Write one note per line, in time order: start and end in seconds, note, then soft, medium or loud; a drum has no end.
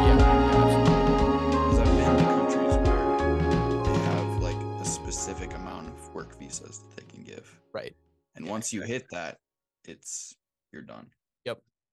0.00 0.50 A#1 medium
0.00 0.15 C4 loud
0.00 0.15 C#4 medium
0.00 0.16 G#4 loud
0.00 2.23 G#4 medium
0.00 2.80 G#4 medium
0.00 2.36 A#4 medium
0.00 1.26 C5 medium
0.00 0.23 D#5 loud
0.00 0.13 F#5 medium
0.00 2.80 A#5 medium
0.05 kick medium
0.13 1.81 A#3 medium
0.13 0.25 F#5 medium
0.19 1.82 C#4 medium
0.19 1.83 G#4 medium
0.19 2.17 F5 loud
0.19 kick loud
0.19 closed hi-hat medium
0.52 0.82 A#1 medium
0.52 1.86 D#5 loud
0.52 closed hi-hat medium
0.85 1.16 F1 medium
0.85 snare loud
0.85 closed hi-hat medium
1.07 snare medium
1.18 2.17 D#2 loud
1.18 1.59 C#5 medium
1.18 closed hi-hat medium
1.52 1.62 C5 loud
1.52 closed hi-hat medium
1.72 kick loud
1.84 2.00 C4 medium
1.84 2.00 C#4 medium
1.84 2.01 F4 medium
1.84 2.27 D#5 medium
1.84 kick loud
1.84 open hi-hat medium
2.04 2.23 C4 medium
2.04 2.23 C#4 medium
2.04 2.24 G#4 loud
2.04 snare medium
2.17 4.39 F5 medium
2.17 snare loud
2.17 closed hi-hat medium
2.27 2.44 D#5 medium
2.37 2.53 C#5 medium
2.44 4.82 D#5 medium
2.52 3.19 C#5 medium
2.52 closed hi-hat medium
2.71 kick medium
2.82 5.14 C#4 medium
2.82 5.15 F4 medium
2.82 5.15 F#4 medium
2.82 8.14 G#5 medium
2.82 kick loud
2.82 closed hi-hat medium
2.87 5.16 G#4 loud
3.19 3.49 D#2 loud
3.19 3.85 C#5 loud
3.19 closed hi-hat medium
3.40 snare medium
3.51 3.83 A#1 medium
3.51 snare loud
3.51 closed hi-hat medium
3.71 closed hi-hat soft
3.79 6.43 C5 medium
3.85 4.83 G#2 loud
3.85 4.87 A#4 medium
3.85 closed hi-hat medium
3.94 snare medium
3.94 closed hi-hat medium
4.04 snare medium
4.04 closed hi-hat medium
4.11 snare medium
4.11 closed hi-hat medium
4.18 closed hi-hat medium
4.38 kick loud
4.51 7.58 G#4 medium
4.51 closed hi-hat medium
4.85 5.83 D#2 medium
4.85 7.70 A#4 medium
4.85 snare loud
4.85 closed hi-hat medium
5.04 kick medium
5.16 5.47 C#4 medium
5.16 5.48 F4 medium
5.16 5.48 F#4 medium
5.16 5.49 G#4 loud
5.16 5.59 F#5 medium
5.16 closed hi-hat medium
5.38 kick loud
5.49 7.14 C#4 medium
5.49 7.15 F4 medium
5.49 7.16 F#4 medium
5.49 7.75 F5 loud
5.49 kick loud
5.49 closed hi-hat medium
5.54 7.16 G#4 medium
5.85 6.15 D#2 loud
5.85 closed hi-hat medium
6.18 6.49 A#1 medium
6.18 6.30 D#5 medium
6.18 snare loud
6.18 closed hi-hat medium
6.40 snare medium
6.51 7.50 G#2 loud
6.51 9.09 C#5 medium
6.51 snare loud
6.51 closed hi-hat medium
6.84 closed hi-hat medium
7.04 snare loud
7.04 closed hi-hat medium
7.37 closed hi-hat medium
7.51 snare loud
7.51 closed hi-hat medium
7.84 8.15 D#2 loud
7.84 closed hi-hat medium
8.06 snare soft